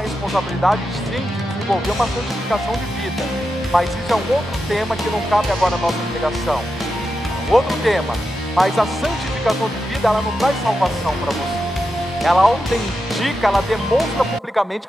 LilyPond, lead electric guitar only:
\new Staff \with { instrumentName = "Lead electric guitar" } { \time 4/4 \key c \minor \tempo 4 = 133 r1 | r4 g''8 f''8 g''8 g''8 c''4~ | c''4 r2 bes''16 f''16 ees''16 c''16 | bes'16 g'16 f'8 f'4 r4 g''16 bes''16 g''16 g''16 |
bes''16 g''16 ees''8 r2 g''16 bes''16 g''16 g''16 | bes''16 g''16 c''8 r4. c'''16 bes''16 g''16 fis''16 f''16 ees''16 | c''16 bes'16 f'16 ees'16 f'2. | r2 r8 c'''16 bes''16 g''16 f''16 f''16 r16 | }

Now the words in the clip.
responsabilidade, sim, de desenvolver uma santificação de vida, mas isso é um outro tema que não cabe agora na nossa pregação. É um outro tema, mas a santificação de vida, ela não traz salvação para você. Ela autentica, ela demonstra publicamente